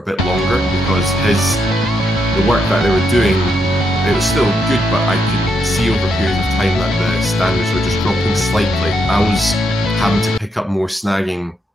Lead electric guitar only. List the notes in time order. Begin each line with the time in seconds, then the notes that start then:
0.21 F#5
0.37 C#5
0.87 C#5
1.38 D5
1.54 C#5
1.72 B4
1.84 C#5
1.99 C#5
2.81 F#5
2.96 C#5
3.48 C#5
3.81 F#5
4.15 E5
5.48 A4
5.79 A4
5.93 C#5
6.11 E5
6.27 F#5
6.75 E5
6.92 C#5
7.09 C#5
7.24 B4
7.42 A4
7.74 A4
8.08 A4
8.41 A4
8.57 C#5
8.74 E5
8.93 F#5
9.39 E5
9.54 C#5
9.72 C#5
9.86 B4
10.03 A4
10.34 A4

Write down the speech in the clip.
a bit longer because his the work that they were doing it was still good, but I could see over periods of time that the standards were just dropping slightly. I was having to pick up more snagging